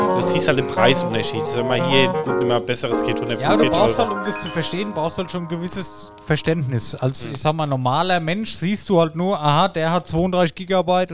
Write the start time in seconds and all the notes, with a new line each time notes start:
Already playing: D#2
0.07 F#3
0.20 G#1 F3 G#3 C#4 F#4 A#4
0.42 G#2
0.57 C#3
0.76 F#3
0.90 F3
1.10 F#1 D#3
1.22 D#2 C#3
1.35 D#3
1.46 C#3
1.58 C3
1.78 F3
1.91 F#3
2.13 A1 D#3
2.26 G#1 G#3 C#4 F#4 A#4
2.91 A#3 D#4 G#4 C5
3.47 G#2 G#3
3.53 G#1 D#4
3.57 C5 D#5
4.01 F#5
4.08 C6
4.16 F6
4.25 G#6
4.36 D#7
4.46 F#7